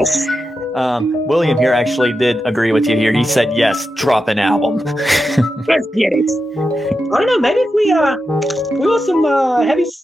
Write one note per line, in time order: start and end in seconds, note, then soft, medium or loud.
0.00 0.18 D#5 medium
0.15 0.33 C#4 soft
0.28 0.34 F#6 medium
0.57 0.75 B4 medium
1.00 1.18 D#4 medium
1.14 1.32 D#5 medium
1.43 1.54 D#3 medium
1.43 1.61 B4 medium
1.57 1.75 D#5 medium
1.71 1.89 D#5 medium
1.86 2.04 C#4 medium
2.00 2.06 F#6 medium
2.29 2.47 B4 medium
2.72 2.90 D4 medium
2.86 3.04 D5 medium
3.14 3.25 D3 medium
3.14 3.33 A4 medium
3.29 3.47 C#5 soft
3.43 3.61 D5 medium
3.57 3.75 C#4 soft
3.71 3.77 E6 soft
4.00 4.18 A4 soft
4.43 4.61 D4 soft
4.57 4.75 D5 medium
4.85 4.96 D3 soft
4.85 5.04 A4 medium
4.99 5.18 C#5 soft
5.14 5.32 D5 medium
5.28 5.47 C#4 soft
5.42 5.48 E6 soft
5.71 5.90 A4 soft
6.14 6.32 D#4 medium
6.28 6.47 C#5 soft
6.56 6.67 D#3 soft
6.56 6.75 G#4 medium
6.71 6.89 C#5 soft
6.85 7.04 C#5 medium
6.99 7.18 C#4 medium
7.13 7.32 B4 medium
7.13 7.19 D#6 soft
7.42 7.61 G#4 soft
7.42 7.48 B5 medium
7.85 8.04 D#4 medium
8.00 8.18 C#5 medium
8.28 8.39 D#3 medium
8.28 8.47 G#4 medium
8.43 8.61 C#5 soft
8.57 8.75 C#5 medium
8.71 8.90 C#4 medium
8.85 9.04 B4 medium
8.85 8.91 D#6 medium
9.13 9.33 G#4 medium
9.13 9.19 B5 medium
9.57 9.75 D#4 medium
9.71 9.89 B4 medium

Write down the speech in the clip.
um, William here actually did agree with you here. He said yes, drop an album. Let's get it. I don't know. Maybe if we uh we got some uh heavy